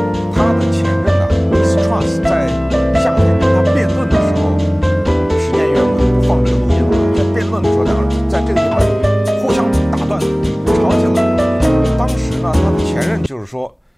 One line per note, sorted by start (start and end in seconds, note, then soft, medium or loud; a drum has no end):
0.00 0.33 G2 medium
0.00 0.34 G2 medium
0.00 0.32 F3 medium
0.00 0.33 A#3 medium
0.00 0.35 A#3 soft
0.00 0.33 D4 medium
0.00 0.39 F4 soft
0.00 0.39 A4 medium
0.00 0.38 A#4 medium
0.12 kick soft
0.12 snare soft
0.35 1.28 F#2 medium
0.35 1.03 F#2 medium
0.35 0.99 E3 medium
0.35 0.67 A#3 soft
0.35 1.00 A#3 medium
0.35 0.67 C4 soft
0.35 1.00 C4 medium
0.35 0.67 E4 soft
0.35 0.60 C5 medium
0.35 kick medium
0.35 cross-stick medium
0.35 snare soft
0.60 snare soft
0.83 1.07 C5 medium
0.83 snare soft
1.06 1.28 F#2 medium
1.06 1.51 D5 medium
1.06 kick soft
1.06 snare soft
1.29 2.21 F2 soft
1.29 1.52 F2 medium
1.29 1.77 E3 medium
1.29 1.77 A3 medium
1.29 1.77 C4 medium
1.29 kick medium
1.29 cross-stick medium
1.29 snare soft
1.51 2.20 F2 medium
1.51 2.19 G3 soft
1.51 2.20 A3 soft
1.51 2.20 E4 soft
1.51 1.76 C5 medium
1.51 snare soft
1.76 2.21 D5 medium
1.76 snare soft
2.00 2.67 E3 medium
2.00 2.67 A3 medium
2.00 2.68 C4 medium
2.00 kick soft
2.00 cross-stick medium
2.00 snare soft
2.23 2.90 C2 medium
2.23 3.15 C3 soft
2.23 2.47 E5 medium
2.23 kick medium
2.23 snare soft
2.47 snare soft
2.70 3.16 E3 medium
2.70 3.16 A3 medium
2.70 3.16 C4 medium
2.70 2.95 D5 medium
2.70 cross-stick medium
2.70 snare soft
2.94 3.16 E2 medium
2.94 3.38 E5 medium
2.94 kick soft
2.94 snare soft
3.17 3.39 F#2 loud
3.17 4.09 F#2 medium
3.17 3.32 E3 medium
3.17 4.07 A3 soft
3.17 3.32 A3 medium
3.17 4.07 C4 soft
3.17 3.32 C4 medium
3.17 4.08 E4 soft
3.17 kick medium
3.17 snare soft
3.41 4.08 F#2 medium
3.41 4.08 E3 medium
3.41 4.08 A3 medium
3.41 4.08 C4 medium
3.41 3.64 C5 medium
3.41 cross-stick medium
3.41 snare soft
3.64 4.09 D5 medium
3.64 snare soft
3.88 kick soft
3.88 snare soft
4.11 4.77 F2 medium
4.11 5.03 F2 medium
4.11 4.31 D#3 soft
4.11 4.78 G3 soft
4.11 4.79 A3 soft
4.11 4.32 A3 medium
4.11 4.79 D4 soft
4.11 4.32 D4 medium
4.11 4.27 D#5 medium
4.11 kick medium
4.11 cross-stick medium
4.11 snare soft
4.34 5.02 D#3 medium
4.34 5.02 A3 medium
4.34 5.02 D4 medium
4.34 snare soft
4.58 snare soft
4.82 5.04 F2 medium
4.82 5.05 C5 medium
4.82 kick soft
4.82 snare soft
5.05 5.27 E2 loud
5.05 5.97 E3 medium
5.05 5.36 B3 medium
5.05 5.36 D4 medium
5.05 5.36 G4 medium
5.05 5.29 B4 medium
5.05 kick medium
5.05 cross-stick medium
5.05 snare soft
5.29 5.95 E2 medium
5.29 5.52 A4 medium
5.29 snare soft
5.52 5.82 B3 medium
5.52 5.83 D4 medium
5.52 5.83 G4 medium
5.52 6.19 B4 medium
5.52 snare soft
5.75 6.42 G3 soft
5.75 6.42 B3 soft
5.75 6.43 D4 soft
5.75 kick soft
5.75 cross-stick medium
5.75 snare soft
5.99 6.65 B1 loud
5.99 6.90 B2 medium
5.99 6.66 B3 medium
5.99 6.66 D4 medium
5.99 6.66 G4 medium
5.99 kick medium
5.99 snare soft
6.22 snare soft
6.45 cross-stick medium
6.45 snare soft
6.69 6.91 E2 medium
6.69 7.59 A#3 medium
6.69 7.59 E4 medium
6.69 7.59 G#4 medium
6.69 kick soft
6.69 snare soft
6.90 7.14 F#2 medium
6.90 7.84 F#3 medium
6.90 7.23 G#3 soft
6.90 7.23 A#3 soft
6.90 7.23 E4 soft
6.90 kick medium
6.90 snare soft
7.15 7.83 F#2 medium
7.15 cross-stick medium
7.15 snare soft
7.39 snare soft
7.62 8.30 A#3 medium
7.62 8.30 E4 medium
7.62 8.30 G#4 medium
7.62 kick soft
7.62 snare soft
7.85 8.52 C#2 medium
7.85 8.78 C#3 soft
7.85 8.07 G#3 soft
7.85 8.07 A#3 soft
7.85 8.07 E4 soft
7.85 kick medium
7.85 cross-stick medium
7.85 snare soft
8.09 snare soft
8.32 8.78 A#3 medium
8.32 8.78 E4 medium
8.32 8.78 G#4 medium
8.32 snare soft
8.56 8.78 F#2 medium
8.56 8.79 E5 medium
8.56 snare soft
8.71 floor tom medium
8.77 9.01 G#2 medium
8.77 9.71 G#3 medium
8.77 9.46 C4 medium
8.77 9.46 G4 medium
8.77 9.47 A#4 medium
8.77 8.80 D5 soft
8.77 kick medium
8.77 cross-stick medium
8.77 snare soft
8.77 shaker medium
8.81 9.03 D#5 medium
9.02 9.69 G#2 medium
9.02 9.26 D5 medium
9.02 snare soft
9.02 shaker soft
9.25 9.93 D#5 medium
9.25 snare soft
9.25 shaker medium
9.48 10.62 G3 soft
9.48 10.62 A#3 soft
9.48 10.16 C4 medium
9.48 10.63 C4 soft
9.48 10.17 G4 medium
9.48 10.16 A#4 medium
9.48 kick soft
9.48 cross-stick medium
9.48 snare soft
9.48 shaker soft
9.73 10.39 D#2 medium
9.73 10.65 D#3 medium
9.73 kick medium
9.73 snare soft
9.73 shaker medium
9.96 snare soft
9.96 shaker soft
10.19 10.66 C4 medium
10.19 10.66 G4 medium
10.19 10.66 A#4 medium
10.19 cross-stick medium
10.19 snare soft
10.19 shaker medium
10.43 10.65 G#2 medium
10.43 kick soft
10.43 snare soft
10.43 shaker soft
10.66 10.89 F#2 medium
10.66 11.56 E3 soft
10.66 11.59 F#3 medium
10.66 11.57 A3 soft
10.66 11.57 B3 soft
10.66 10.81 B3 medium
10.66 10.81 E4 medium
10.66 11.57 G#4 soft
10.66 10.82 A4 medium
10.66 kick medium
10.66 snare soft
10.66 shaker medium
10.89 11.56 F#2 medium
10.89 11.57 B3 medium
10.89 11.58 E4 medium
10.89 11.58 A4 medium
10.89 11.13 D#5 medium
10.89 cross-stick medium
10.89 snare soft
10.89 shaker soft
11.14 11.38 E5 medium
11.14 snare soft
11.14 shaker medium
11.37 11.61 D5 medium
11.37 kick soft
11.37 snare soft
11.37 shaker soft
11.60 12.27 B1 medium
11.60 12.52 B2 medium
11.60 11.92 D#3 soft
11.60 11.81 A3 medium
11.60 11.92 A3 soft
11.60 11.81 C4 medium
11.60 11.93 C4 medium
11.60 11.81 D#4 medium
11.60 kick medium
11.60 cross-stick medium
11.60 snare soft
11.60 shaker medium
11.65 12.99 D#5 medium
11.83 12.50 A3 medium
11.83 12.51 C4 medium
11.83 12.51 D#4 medium
11.83 snare soft
11.83 shaker soft
12.07 snare soft
12.07 shaker medium
12.30 12.52 B1 medium
12.30 kick soft
12.30 snare soft
12.30 shaker soft
12.53 12.76 E2 loud
12.53 13.26 E3 medium
12.53 12.85 F#3 soft
12.53 12.85 G#3 soft
12.53 13.00 G#3 medium
12.53 12.85 C#4 soft
12.53 13.01 C#4 medium
12.53 13.01 D#4 medium
12.53 kick medium
12.53 cross-stick medium
12.53 snare soft
12.53 shaker medium
12.78 13.26 E2 medium
12.78 snare soft
12.78 shaker soft
13.01 snare soft
13.01 shaker medium